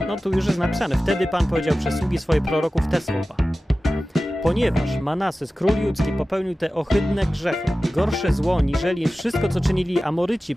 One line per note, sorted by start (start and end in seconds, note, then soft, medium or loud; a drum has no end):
0.01 0.16 D4 medium
0.01 0.17 A4 medium
0.01 0.17 C5 medium
0.01 0.18 F5 medium
0.17 muted clean electric guitar stroke soft
0.17 closed hi-hat medium
0.33 0.45 C2 loud
0.33 muted clean electric guitar stroke soft
0.33 closed hi-hat medium
0.48 muted clean electric guitar stroke soft
0.48 snare loud
0.48 closed hi-hat medium
0.63 0.76 A1 medium
0.63 0.78 D4 medium
0.63 0.79 A4 medium
0.63 0.79 C5 medium
0.63 0.79 F5 medium
0.78 muted clean electric guitar stroke soft
0.78 open hi-hat medium
0.94 1.06 A#1 medium
0.94 muted clean electric guitar stroke soft
0.94 kick loud
1.09 1.28 D4 medium
1.09 1.29 A4 medium
1.09 1.29 C5 loud
1.09 1.29 F5 medium
1.09 closed hi-hat medium
1.24 muted slap bass stroke soft
1.40 1.52 C2 medium
1.40 muted clean electric guitar stroke soft
1.40 kick medium
1.40 closed hi-hat medium
1.55 1.69 D4 medium
1.55 1.70 A4 medium
1.55 1.70 C5 medium
1.55 1.70 F5 medium
1.70 1.95 D2 loud
1.70 snare loud
1.70 closed hi-hat medium
1.86 1.99 D4 medium
1.86 2.00 A4 medium
1.86 2.00 C5 medium
1.86 2.00 F5 medium
2.01 2.14 C2 medium
2.01 muted clean electric guitar stroke medium
2.01 snare soft
2.01 closed hi-hat medium
2.16 muted clean electric guitar stroke soft
2.16 closed hi-hat medium
2.32 2.44 C2 loud
2.32 muted clean electric guitar stroke soft
2.32 kick loud
2.32 closed hi-hat medium
2.47 2.62 D4 medium
2.47 2.62 G4 medium
2.47 2.63 A#4 medium
2.47 2.64 G5 medium
2.63 muted clean electric guitar stroke soft
2.63 closed hi-hat medium
2.77 2.90 D2 medium
2.77 muted clean electric guitar stroke soft
2.77 kick loud
2.93 muted clean electric guitar stroke soft
2.93 snare loud
2.93 closed hi-hat loud
3.08 3.21 G2 loud
3.08 3.22 D4 medium
3.08 3.23 G4 medium
3.08 3.23 A#4 medium
3.08 3.23 E5 medium
3.23 muted clean electric guitar stroke soft
3.23 closed hi-hat medium
3.39 3.51 E2 medium
3.39 muted clean electric guitar stroke medium
3.39 kick medium
3.54 closed hi-hat medium
3.70 muted clean electric guitar stroke soft
3.70 muted slap bass stroke medium
3.70 kick loud
3.85 3.97 D2 medium
3.85 4.04 D4 medium
3.85 4.00 G4 medium
3.85 4.00 A#4 medium
3.85 3.99 E5 medium
3.85 kick loud
3.85 closed hi-hat medium
4.00 muted clean electric guitar stroke soft
4.15 4.44 D4 medium
4.15 4.44 G4 medium
4.15 4.44 A#4 medium
4.15 4.45 E5 medium
4.15 snare loud
4.15 closed hi-hat medium
4.46 4.58 C2 loud
4.46 muted clean electric guitar stroke soft
4.46 snare soft
4.46 closed hi-hat medium
4.62 4.74 A#1 medium
4.62 muted clean electric guitar stroke soft
4.76 4.98 C2 loud
4.76 4.98 D4 loud
4.76 4.98 G4 loud
4.76 4.98 A#4 loud
4.76 4.97 E5 loud
4.76 kick loud
4.76 snare loud
4.76 crash medium
5.68 5.90 C2 loud
5.68 5.90 D4 loud
5.68 5.89 G4 loud
5.68 5.89 A#4 loud
5.68 5.89 E5 loud
5.68 kick loud
5.68 snare loud
5.99 6.20 C2 loud
5.99 6.20 D4 medium
5.99 6.20 G4 loud
5.99 6.20 A#4 medium
5.99 6.21 E5 loud
5.99 kick loud
5.99 snare loud
6.90 7.12 C2 loud
6.90 7.12 D4 loud
6.90 7.12 G4 medium
6.90 7.12 A#4 medium
6.90 7.11 E5 medium
6.90 kick loud
6.90 snare loud
6.90 crash medium
7.22 7.34 G1 loud
7.22 kick loud
7.22 closed hi-hat medium
7.52 7.70 F4 medium
7.52 7.70 A#4 medium
7.52 7.70 D5 loud
7.52 7.71 F5 medium
7.52 closed hi-hat medium
7.67 7.79 A#1 medium
7.67 kick loud
7.67 snare soft
7.67 closed hi-hat soft
7.82 muted clean electric guitar stroke soft
7.82 snare loud
7.82 closed hi-hat medium
7.97 8.10 D2 medium
7.97 muted clean electric guitar stroke soft
8.12 8.31 F4 medium
8.12 8.28 A#4 medium
8.12 8.27 D5 medium
8.12 8.27 G5 medium
8.12 closed hi-hat medium
8.28 8.44 C2 medium
8.28 muted clean electric guitar stroke medium
8.28 kick medium
8.43 8.67 A#1 medium
8.43 closed hi-hat medium
8.58 muted clean electric guitar stroke soft
8.58 kick medium
8.73 8.94 F4 medium
8.73 8.88 A#4 medium
8.73 8.88 D5 medium
8.73 8.87 F5 medium
8.73 kick medium
8.73 closed hi-hat medium
8.89 muted clean electric guitar stroke soft
9.04 muted clean electric guitar stroke soft
9.04 snare loud
9.04 closed hi-hat medium
9.19 muted clean electric guitar stroke medium
9.34 9.47 G1 loud
9.34 9.52 F4 medium
9.34 9.51 A#4 medium
9.34 9.50 D5 medium
9.34 9.50 F5 medium
9.34 snare soft
9.34 closed hi-hat medium
9.50 9.65 F1 medium
9.50 muted clean electric guitar stroke soft
9.50 closed hi-hat soft
9.65 9.77 G1 loud
9.65 kick loud
9.65 closed hi-hat medium
9.96 10.01 F4 medium
9.96 10.01 A#4 medium
9.96 10.01 D5 medium
9.96 10.01 F5 medium
9.96 closed hi-hat medium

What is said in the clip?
No tu już jest napisane. Wtedy Pan powiedział przez sługi swoich proroków te słowa ponieważ Manases, król judzki, popełnił te ohydne grzechy, gorsze zło niżeli wszystko, co czynili Amoryci